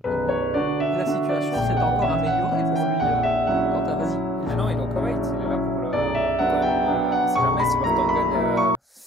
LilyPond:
<<
  \new Staff \with { instrumentName = "Grand piano" } { \time 3/4 \key b \minor \tempo 4 = 123 b'8 cis''8 d''8 e''4 d''8 | g''8 fis''8 e''8 fis''4 g''8 | fis''8 e''8 fis''2~ | fis''2~ fis''8 r8 |
d''8 e''8 fis''8 g''4 fis''8 | cis'''8 b''8 ais''8 b''4 cis'''8 | }
  \new Staff \with { instrumentName = "Grand piano" } { \clef bass \time 3/4 \key b \minor <b,,, b,,>4 <d d' fis'>4 <d d' fis'>4 | <ais,,, ais,,>4 <e cis' e'>4 <e cis' e'>4 | <ais,,, ais,,>4 <fis cis' e'>4 <fis cis' e'>4 | <ais,,, ais,,>4 <fis cis' e'>4 <fis cis' e'>4 |
<b,,, b,,>4 <fis b d'>4 <fis b d'>4 | <b,,, b,,>4 <fis ais e'>4 <fis ais e'>4 | }
>>